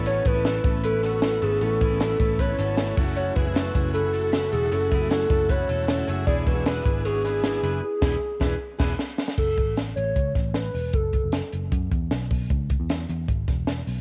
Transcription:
<<
  \new Staff \with { instrumentName = "Soft synth lead" } { \time 4/4 \key fis \minor \tempo 4 = 154 cis''8 b'4. a'8. a'8. gis'8 | a'4 a'4 cis''4. r8 | cis''8 b'4. a'8. a'8. gis'8 | a'4 a'4 cis''4. r8 |
d''8 b'4. gis'2 | gis'2. r4 | a'4 r8 cis''4 r8 b'4 | a'4. r2 r8 |
r1 | }
  \new Staff \with { instrumentName = "Clean electric guitar" } { \time 4/4 \key fis \minor <cis' fis'>8 <e' gis'>8 <e' a'>4 <e' b'>8 <fis' a'>4 <fis' a'>8 | <cis' fis'>8 <e' gis'>8 <e' a'>4 <e' b'>8 <fis' a'>4 <cis' fis'>8 | <cis' fis'>8 <e' gis'>8 <fis' a'>4 <fis' b'>8 <fis' a'>4 <fis' a'>8 | <cis' fis'>8 <e' gis'>8 <fis' a'>4 <fis' b'>8 <fis' a'>4 <fis' a'>8 |
<e' gis'>8 <fis' a'>8 <gis' b'>4 <gis' cis''>8 <gis' b'>4 <gis' b'>8 | r8 <e' gis'>8 r8 <gis' b'>8 r8 <gis' b'>8 r4 | r1 | r1 |
r1 | }
  \new Staff \with { instrumentName = "Transistor combo organ" } { \time 4/4 \key fis \minor <b cis' a'>8 <b cis' a'>8 <b cis' a'>8 <b cis' a'>8 <b cis' b'>8 <b cis' fis'>8 <b cis' fis'>8 <b cis' a'>8 | <b cis' a'>8 <b cis' a'>8 <b cis' fis'>8 <b cis' a'>8 <b cis' a'>8 <b cis' a'>8 <b cis' a'>8 <e' fis' a'>8~ | <e' fis' a'>8 <e' fis' gis'>8 <e' fis' a'>8 <e' fis' gis'>8 <e' fis' gis'>8 <e' fis' a'>8 <e' fis' b'>8 <e' fis' a'>8 | <e' fis' a'>8 <e' fis' a'>8 <e' fis' gis'>8 <e' fis' a'>8 <e' fis' a'>8 <e' fis' a'>8 <e' fis' a'>8 <e' fis' gis'>8 |
<d' e' gis'>8 <d' e' gis'>8 <d' e' fis'>8 <d' e' gis'>8 <d' e' fis'>8 <d' e' gis'>8 <d' e' gis'>8 <d' e' gis'>8 | r8 <d' e' gis'>8 r8 <d' e'>8 r8 <d' e' gis'>8 r4 | r1 | r1 |
r1 | }
  \new Staff \with { instrumentName = "Steel-string acoustic guitar" } { \time 4/4 \key fis \minor <a cis' e' b'>8. <a cis' e' b'>8. <a cis' e' b'>8. <cis' e' b'>8. <a cis' e' b'>4 | <a cis' e' b'>8. <a cis' e' b'>8. <a cis' e' b'>8. <cis' e' b'>8. <a cis' e' b'>8 <fis, cis e a cis' fis'>8~ | <fis, cis e a cis' fis'>8. <fis, cis e a cis' fis'>8. <fis, cis e a cis' fis'>8. <e a cis' fis'>8. <fis, cis e a cis' fis'>4 | <fis, cis e a cis' fis'>8. <fis, cis e a cis' fis'>8. <fis, cis e a cis' fis'>8. <e a cis' fis'>8. <fis, cis e a cis' fis'>4 |
<e b d' gis'>8. <e b d' gis'>8. <e b d' gis'>8. <b d' gis'>8. <e b d' gis'>4 | r8 <e b d' gis'>8 r8 <e b d' gis'>8 r8 <b d' gis'>8 r4 | r1 | r1 |
r1 | }
  \new Staff \with { instrumentName = "Picked electric bass" } { \clef bass \time 4/4 \key fis \minor a,,8 a,,4 a,,2 gis,,8 | a,,8 a,,4 a,,4 gis,,4 fis,,8~ | fis,,8 fis,,4 fis,,2 e,,8 | fis,,8 fis,,4 fis,,4 e,,4 fis,,8 |
e,,8 e,,4 gis,,2 fis,,8 | r8 e,,8 r8 e,,8 r8 e,,8 r4 | fis,,8. a,,8. a,,8 cis,8 a,,4 e,,8 | fis,,8. fis,,8 r16 fis,,8 fis,8 e,8 b,,8 b,,8 |
cis,8. e,8. e,8 gis,,8 e,,4 b,,8 | }
  \new DrumStaff \with { instrumentName = "Drums" } \drummode { \time 4/4 hh8 <hh bd>8 <hh sn>8 <hh bd>8 hh8 <hh sn>8 <hh sn>8 hh8 | hh8 <hh bd>8 <hh sn>8 <hh bd>8 <hh bd>8 <hh sn>8 <hh sn>8 <hho bd>8 | hh8 <hh bd>8 <hh sn>8 <hh bd>8 hh8 hh8 <hh sn>8 hh8 | hh8 <hh bd>8 <hh sn>8 <hh bd>8 <hh bd>8 hh8 <hh sn>8 hh8 |
<hh bd>8 <hh bd>8 <hh sn>8 <hh bd>8 hh8 <hh sn>8 <hh sn>8 hh8 | r8 <cymc bd sn>8 r8 <bd sn>8 r8 <cymc bd sn>8 sn8 sn16 sn16 | <cymc bd>8 <hh bd>8 <hh sn>8 hh8 <hh bd>8 <hh bd sn>8 <hh sn>8 hho8 | <hh bd>8 <hh bd>8 <hh sn>8 hh8 <hh bd>8 <hh bd>8 <hh sn>8 <hho bd>8 |
<hh bd>8 <hh bd>8 <hh sn>8 hh8 <hh bd>8 <hh bd sn>8 <hh sn>8 hho8 | }
>>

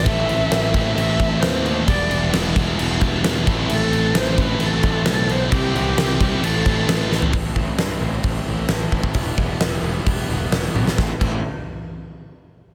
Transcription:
<<
  \new Staff \with { instrumentName = "Cello" } { \time 4/4 \key a \minor \tempo 4 = 132 e''2 e''4 c''4 | d''4 r2. | a'4 c''8 b'8 a'4 a'8 c''8 | g'2 a'4. r8 |
r1 | r1 | r1 | }
  \new Staff \with { instrumentName = "Overdriven electric guitar" } { \time 4/4 \key a \minor <a, e a c' e'>8 <a, e a c' e'>8 <a, e a c' e'>8 <a, e a c' e'>8 <a, e a c' e'>8 <a, e a c' e'>8 <a, e a c' e'>8 <a, e a c' e'>8 | <e g b e'>8 <e g b e'>8 <e g b e'>8 <e g b e'>8 <e g b e'>8 <e g b e'>8 <e g b e'>8 <a, e a c' e'>8 | <a, e a c' e'>8 <a, e a c' e'>8 <a, e a c' e'>8 <a, e a c' e'>8 <a, e a c' e'>8 <a, e a c' e'>8 <a, e a c' e'>8 <a, e a c' e'>8 | <c e g c' e'>8 <c e g c' e'>8 <c e g c' e'>8 <c e g c' e'>8 <a, e a c' e'>8 <a, e a c' e'>8 <a, e a c' e'>8 <a, e a c' e'>8 |
<a, e a c' e'>8 <a, e a c' e'>8 <a, e a c' e'>8 <a, e a c' e'>8 <a, e a c' e'>8 <a, e a c' e'>8 <a, e a c' e'>8 <a, e a c' e'>8 | <e g b e'>8 <e g b e'>8 <e g b e'>8 <e g b e'>8 <e g b e'>8 <e g b e'>8 <e g b e'>8 <e g b e'>8 | <a, e a c' e'>8 <a, e a c' e'>8 r2. | }
  \new Staff \with { instrumentName = "Overdriven electric guitar" } { \time 4/4 \key a \minor <a, e a c' e'>1 | <e g b e'>2.~ <e g b e'>8 <a, e a c' e'>8~ | <a, e a c' e'>2.~ <a, e a c' e'>8 r8 | <c e g c' e'>2 <a, e a c' e'>2 |
r1 | r1 | r1 | }
  \new Staff \with { instrumentName = "Distorted electric guitar" } { \clef bass \time 4/4 \key a \minor <a, e a>8 <a, e a>8 <e a>8 <a, e a>8 <a, e a>8 <a, e a>8 <a, e a>8 <a, e a>8 | <e, b, e>8 <e, b, e>8 <e, b, e>8 <e, b, e>8 <e, b, e>8 <e, b, e>8 <e, b, e>8 <a, e a>8 | <a, e a>8 <a, e a>8 <a, e a>8 <a, e a>8 <a, e a>8 <a, e a>8 <a, e a>8 <a, e a>8 | <c g c'>8 <c g c'>8 <c g c'>8 <c g c'>8 <a, e a>8 <a, e a>8 <a, e a>8 <a, e a>8 |
r1 | r1 | r1 | }
  \new Staff \with { instrumentName = "Picked electric bass" } { \clef bass \time 4/4 \key a \minor a,,4 a,,4 a,,8 a,,8 dis,4 | e,,8 e,,8 e,,8 e,,8 e,,8 e,,8 e,,8 a,,8 | a,,4 a,,4 a,,8 a,,8 b,,4 | c,8 c,8 c,8 c,8 a,,8 a,,8 a,,8 a,,8 |
a,,8 a,,8 g,8 a,,8 a,,8 a,,8 a,,8 a,,8 | e,,8 e,,8 e,,8 e,,8 e,,8 e,,8 e,,8 b,,8 | a,,8 a,,8 r2. | }
  \new DrumStaff \with { instrumentName = "Drums" } \drummode { \time 4/4 <cymc bd>8 cymc8 <cymc sn>8 <cymc bd>8 cymc8 <cymc bd>8 <cymc sn>8 cymc8 | <cymc bd>8 cymc8 <cymc sn>8 <cymc bd>8 cymc8 <cymc bd>8 <cymc sn>8 <cymc bd>8 | cymc8 cymc8 <cymc sn>8 <cymc bd>8 cymc8 <cymc bd>8 <cymc sn>8 cymc8 | <cymc bd>8 cymc8 <cymc sn>8 <cymc bd>8 cymc8 <cymc bd>8 <cymc sn>8 sn16 tomfh16 |
<hho bd>8 bd8 <hho sn>4 <hho bd>4 <hho sn>8 bd16 bd16 | <hho bd>8 bd8 <hho sn>4 <hho bd>4 <hho sn>8 tommh16 sn16 | <bd sn>8 <cymc bd>8 r4 r4 r4 | }
>>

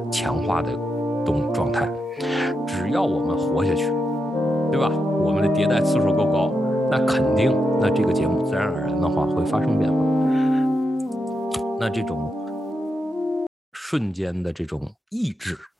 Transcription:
<<
  \new Staff \with { instrumentName = "French horn" } { \time 3/4 \key bes \major \tempo 4 = 82 f'8 a'8 bes'8 c''8 d''8 bes'8 | a'8 r8 bes'2 | c''8 bes'8 d''8 ees''8 d''4 | c''4. bes'8 a'4 |
d'8 fis'8 g'8 a'8 g'8 fis'8 | g'2 r8 ees'8 | }
  \new Staff \with { instrumentName = "French horn" } { \time 3/4 \key bes \major d'4 d'4 f'8 r8 | f'8 d'8 bes8 c'8 d'4 | g2. | a2. |
fis4 bes4 c'8 r8 | bes2~ bes8 r8 | }
  \new Staff \with { instrumentName = "French horn" } { \time 3/4 \key bes \major d'2 bes8 r8 | c'8 bes8 d'4 bes4~ | bes4 g4 c'8 bes8 | a8 c'8 ees'8 d'8 ees'8 r8 |
d'4 c'2 | bes4 bes8 d'8 ees'8 f'8 | }
  \new Staff \with { instrumentName = "French horn" } { \clef bass \time 3/4 \key bes \major bes,2~ bes,8 r8 | d2. | ees2. | c2. |
d4 ees4 d8 r8 | g2~ g8 r8 | }
>>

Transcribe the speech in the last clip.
强化的东状态，只要我们活下去，对吧？我们的迭代次数够高，那肯定，那这个节目自然而然的话会发生变化。那这种瞬间的这种意志，